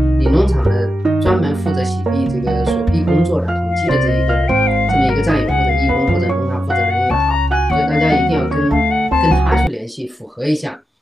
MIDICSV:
0, 0, Header, 1, 4, 480
1, 0, Start_track
1, 0, Tempo, 402145
1, 70, Time_signature, 4, 2, 24, 8
1, 11543, End_track
2, 0, Start_track
2, 0, Title_t, "Flute"
2, 0, Program_c, 0, 73
2, 4396, Note_on_c, 0, 77, 76
2, 4636, Note_on_c, 0, 74, 80
2, 4654, Note_off_c, 0, 77, 0
2, 4865, Note_on_c, 0, 75, 76
2, 4883, Note_off_c, 0, 74, 0
2, 5347, Note_on_c, 0, 79, 81
2, 5365, Note_off_c, 0, 75, 0
2, 5579, Note_on_c, 0, 77, 88
2, 5596, Note_off_c, 0, 79, 0
2, 5836, Note_on_c, 0, 78, 92
2, 5854, Note_off_c, 0, 77, 0
2, 6076, Note_on_c, 0, 70, 74
2, 6094, Note_off_c, 0, 78, 0
2, 6309, Note_on_c, 0, 75, 76
2, 6327, Note_off_c, 0, 70, 0
2, 6544, Note_on_c, 0, 78, 93
2, 6562, Note_off_c, 0, 75, 0
2, 6794, Note_on_c, 0, 77, 81
2, 6812, Note_off_c, 0, 78, 0
2, 7512, Note_off_c, 0, 77, 0
2, 7989, Note_on_c, 0, 77, 88
2, 8242, Note_on_c, 0, 78, 86
2, 8260, Note_off_c, 0, 77, 0
2, 8476, Note_on_c, 0, 81, 99
2, 8494, Note_off_c, 0, 78, 0
2, 8719, Note_on_c, 0, 82, 98
2, 8737, Note_off_c, 0, 81, 0
2, 8949, Note_off_c, 0, 82, 0
2, 8957, Note_on_c, 0, 80, 88
2, 9191, Note_on_c, 0, 78, 80
2, 9209, Note_off_c, 0, 80, 0
2, 9422, Note_off_c, 0, 78, 0
2, 9429, Note_on_c, 0, 77, 92
2, 9677, Note_on_c, 0, 78, 92
2, 9695, Note_off_c, 0, 77, 0
2, 9915, Note_off_c, 0, 78, 0
2, 9920, Note_on_c, 0, 70, 50
2, 10156, Note_on_c, 0, 73, 70
2, 10174, Note_off_c, 0, 70, 0
2, 10394, Note_off_c, 0, 73, 0
2, 10400, Note_on_c, 0, 77, 85
2, 10637, Note_on_c, 0, 78, 81
2, 10655, Note_off_c, 0, 77, 0
2, 10860, Note_off_c, 0, 78, 0
2, 10867, Note_on_c, 0, 81, 108
2, 11121, Note_on_c, 0, 80, 85
2, 11139, Note_off_c, 0, 81, 0
2, 11332, Note_off_c, 0, 80, 0
2, 11339, Note_on_c, 0, 78, 91
2, 11543, Note_off_c, 0, 78, 0
2, 11543, End_track
3, 0, Start_track
3, 0, Title_t, "Upright piano"
3, 0, Program_c, 1, 0
3, 0, Note_on_c, 1, 51, 82
3, 0, Note_on_c, 1, 63, 86
3, 0, Note_on_c, 1, 75, 80
3, 223, Note_off_c, 1, 51, 0
3, 225, Note_off_c, 1, 63, 0
3, 228, Note_off_c, 1, 75, 0
3, 301, Note_on_c, 1, 55, 73
3, 306, Note_on_c, 1, 67, 69
3, 310, Note_on_c, 1, 70, 76
3, 698, Note_off_c, 1, 55, 0
3, 701, Note_off_c, 1, 67, 0
3, 703, Note_off_c, 1, 70, 0
3, 782, Note_on_c, 1, 55, 72
3, 790, Note_on_c, 1, 67, 72
3, 790, Note_on_c, 1, 70, 73
3, 1179, Note_off_c, 1, 55, 0
3, 1183, Note_off_c, 1, 67, 0
3, 1183, Note_off_c, 1, 70, 0
3, 1250, Note_on_c, 1, 51, 88
3, 1253, Note_on_c, 1, 63, 87
3, 1259, Note_on_c, 1, 75, 84
3, 1455, Note_off_c, 1, 51, 0
3, 1457, Note_off_c, 1, 63, 0
3, 1460, Note_off_c, 1, 75, 0
3, 1501, Note_on_c, 1, 58, 68
3, 1503, Note_on_c, 1, 67, 68
3, 1504, Note_on_c, 1, 70, 68
3, 1898, Note_off_c, 1, 58, 0
3, 1899, Note_off_c, 1, 67, 0
3, 1899, Note_off_c, 1, 70, 0
3, 1977, Note_on_c, 1, 54, 76
3, 1978, Note_on_c, 1, 66, 79
3, 1985, Note_on_c, 1, 78, 77
3, 2375, Note_off_c, 1, 54, 0
3, 2376, Note_off_c, 1, 66, 0
3, 2380, Note_off_c, 1, 78, 0
3, 2457, Note_on_c, 1, 58, 73
3, 2459, Note_on_c, 1, 70, 70
3, 2459, Note_on_c, 1, 73, 75
3, 2855, Note_off_c, 1, 58, 0
3, 2856, Note_off_c, 1, 70, 0
3, 2857, Note_off_c, 1, 73, 0
3, 2943, Note_on_c, 1, 54, 79
3, 2944, Note_on_c, 1, 66, 74
3, 2951, Note_on_c, 1, 78, 78
3, 3142, Note_off_c, 1, 54, 0
3, 3143, Note_off_c, 1, 66, 0
3, 3147, Note_off_c, 1, 78, 0
3, 3182, Note_on_c, 1, 58, 79
3, 3190, Note_on_c, 1, 70, 78
3, 3196, Note_on_c, 1, 73, 75
3, 3578, Note_off_c, 1, 58, 0
3, 3583, Note_off_c, 1, 70, 0
3, 3586, Note_off_c, 1, 73, 0
3, 3664, Note_on_c, 1, 53, 85
3, 3667, Note_on_c, 1, 65, 78
3, 3672, Note_on_c, 1, 77, 83
3, 3862, Note_off_c, 1, 53, 0
3, 3864, Note_off_c, 1, 65, 0
3, 3867, Note_off_c, 1, 77, 0
3, 4151, Note_on_c, 1, 65, 71
3, 4152, Note_on_c, 1, 77, 71
3, 4158, Note_on_c, 1, 89, 70
3, 4543, Note_off_c, 1, 65, 0
3, 4544, Note_off_c, 1, 77, 0
3, 4547, Note_off_c, 1, 89, 0
3, 4635, Note_on_c, 1, 60, 74
3, 4639, Note_on_c, 1, 72, 70
3, 4646, Note_on_c, 1, 84, 69
3, 5026, Note_off_c, 1, 60, 0
3, 5028, Note_off_c, 1, 72, 0
3, 5032, Note_off_c, 1, 84, 0
3, 5110, Note_on_c, 1, 65, 74
3, 5113, Note_on_c, 1, 77, 74
3, 5123, Note_on_c, 1, 89, 70
3, 5306, Note_off_c, 1, 65, 0
3, 5308, Note_off_c, 1, 77, 0
3, 5314, Note_off_c, 1, 89, 0
3, 5361, Note_on_c, 1, 60, 68
3, 5361, Note_on_c, 1, 72, 68
3, 5365, Note_on_c, 1, 84, 65
3, 5749, Note_off_c, 1, 60, 0
3, 5749, Note_off_c, 1, 72, 0
3, 5751, Note_off_c, 1, 84, 0
3, 5833, Note_on_c, 1, 54, 73
3, 5834, Note_on_c, 1, 66, 72
3, 5834, Note_on_c, 1, 78, 73
3, 6225, Note_off_c, 1, 54, 0
3, 6225, Note_off_c, 1, 66, 0
3, 6225, Note_off_c, 1, 78, 0
3, 6309, Note_on_c, 1, 63, 72
3, 6314, Note_on_c, 1, 75, 70
3, 6319, Note_on_c, 1, 87, 69
3, 6506, Note_off_c, 1, 63, 0
3, 6508, Note_off_c, 1, 75, 0
3, 6511, Note_off_c, 1, 87, 0
3, 6546, Note_on_c, 1, 56, 69
3, 6553, Note_on_c, 1, 68, 67
3, 6559, Note_on_c, 1, 80, 75
3, 6941, Note_off_c, 1, 56, 0
3, 6945, Note_off_c, 1, 68, 0
3, 6948, Note_off_c, 1, 80, 0
3, 7023, Note_on_c, 1, 59, 74
3, 7028, Note_on_c, 1, 71, 75
3, 7032, Note_on_c, 1, 83, 73
3, 7222, Note_off_c, 1, 59, 0
3, 7225, Note_off_c, 1, 71, 0
3, 7228, Note_off_c, 1, 83, 0
3, 7265, Note_on_c, 1, 65, 74
3, 7266, Note_on_c, 1, 53, 76
3, 7270, Note_on_c, 1, 77, 74
3, 7463, Note_off_c, 1, 65, 0
3, 7464, Note_off_c, 1, 53, 0
3, 7467, Note_off_c, 1, 77, 0
3, 7508, Note_on_c, 1, 61, 73
3, 7509, Note_on_c, 1, 73, 71
3, 7514, Note_on_c, 1, 85, 75
3, 7902, Note_off_c, 1, 61, 0
3, 7903, Note_off_c, 1, 73, 0
3, 7906, Note_off_c, 1, 85, 0
3, 7992, Note_on_c, 1, 66, 75
3, 7999, Note_on_c, 1, 90, 76
3, 8000, Note_on_c, 1, 78, 72
3, 8385, Note_off_c, 1, 66, 0
3, 8389, Note_off_c, 1, 78, 0
3, 8389, Note_off_c, 1, 90, 0
3, 8478, Note_on_c, 1, 61, 71
3, 8478, Note_on_c, 1, 73, 71
3, 8486, Note_on_c, 1, 85, 70
3, 8869, Note_off_c, 1, 61, 0
3, 8869, Note_off_c, 1, 73, 0
3, 8874, Note_off_c, 1, 85, 0
3, 8959, Note_on_c, 1, 66, 75
3, 8963, Note_on_c, 1, 78, 76
3, 8970, Note_on_c, 1, 90, 79
3, 9152, Note_off_c, 1, 66, 0
3, 9155, Note_off_c, 1, 78, 0
3, 9159, Note_off_c, 1, 90, 0
3, 9203, Note_on_c, 1, 61, 73
3, 9207, Note_on_c, 1, 73, 68
3, 9208, Note_on_c, 1, 85, 69
3, 9592, Note_off_c, 1, 61, 0
3, 9594, Note_off_c, 1, 73, 0
3, 9595, Note_off_c, 1, 85, 0
3, 9681, Note_on_c, 1, 54, 78
3, 9684, Note_on_c, 1, 66, 77
3, 9689, Note_on_c, 1, 78, 78
3, 10071, Note_off_c, 1, 54, 0
3, 10073, Note_off_c, 1, 66, 0
3, 10076, Note_off_c, 1, 78, 0
3, 10151, Note_on_c, 1, 61, 70
3, 10156, Note_on_c, 1, 73, 67
3, 10161, Note_on_c, 1, 85, 70
3, 10348, Note_off_c, 1, 61, 0
3, 10351, Note_off_c, 1, 73, 0
3, 10355, Note_off_c, 1, 85, 0
3, 10390, Note_on_c, 1, 57, 70
3, 10396, Note_on_c, 1, 69, 71
3, 10400, Note_on_c, 1, 81, 68
3, 10785, Note_off_c, 1, 57, 0
3, 10789, Note_off_c, 1, 69, 0
3, 10791, Note_off_c, 1, 81, 0
3, 10876, Note_on_c, 1, 60, 73
3, 10880, Note_on_c, 1, 72, 73
3, 10883, Note_on_c, 1, 84, 74
3, 11072, Note_off_c, 1, 60, 0
3, 11074, Note_off_c, 1, 72, 0
3, 11076, Note_off_c, 1, 84, 0
3, 11110, Note_on_c, 1, 54, 81
3, 11114, Note_on_c, 1, 66, 81
3, 11120, Note_on_c, 1, 78, 75
3, 11308, Note_off_c, 1, 54, 0
3, 11311, Note_off_c, 1, 66, 0
3, 11314, Note_off_c, 1, 78, 0
3, 11359, Note_on_c, 1, 58, 74
3, 11361, Note_on_c, 1, 70, 73
3, 11367, Note_on_c, 1, 82, 74
3, 11543, Note_off_c, 1, 58, 0
3, 11543, Note_off_c, 1, 70, 0
3, 11543, Note_off_c, 1, 82, 0
3, 11543, End_track
4, 0, Start_track
4, 0, Title_t, "Upright bass"
4, 0, Program_c, 2, 32
4, 0, Note_on_c, 2, 36, 94
4, 712, Note_off_c, 2, 36, 0
4, 770, Note_on_c, 2, 43, 89
4, 1452, Note_off_c, 2, 43, 0
4, 1500, Note_on_c, 2, 42, 93
4, 2632, Note_off_c, 2, 42, 0
4, 2696, Note_on_c, 2, 37, 90
4, 3148, Note_off_c, 2, 37, 0
4, 3180, Note_on_c, 2, 39, 67
4, 3407, Note_off_c, 2, 39, 0
4, 3427, Note_on_c, 2, 41, 98
4, 4555, Note_off_c, 2, 41, 0
4, 4631, Note_on_c, 2, 36, 86
4, 5302, Note_off_c, 2, 36, 0
4, 5360, Note_on_c, 2, 32, 93
4, 6482, Note_off_c, 2, 32, 0
4, 6548, Note_on_c, 2, 37, 87
4, 6994, Note_off_c, 2, 37, 0
4, 7028, Note_on_c, 2, 41, 69
4, 7242, Note_off_c, 2, 41, 0
4, 7250, Note_on_c, 2, 42, 94
4, 8388, Note_off_c, 2, 42, 0
4, 8473, Note_on_c, 2, 37, 89
4, 9144, Note_off_c, 2, 37, 0
4, 9187, Note_on_c, 2, 39, 93
4, 10319, Note_off_c, 2, 39, 0
4, 10392, Note_on_c, 2, 38, 89
4, 10839, Note_off_c, 2, 38, 0
4, 10872, Note_on_c, 2, 38, 64
4, 11096, Note_off_c, 2, 38, 0
4, 11109, Note_on_c, 2, 37, 96
4, 11543, Note_off_c, 2, 37, 0
4, 11543, End_track
0, 0, End_of_file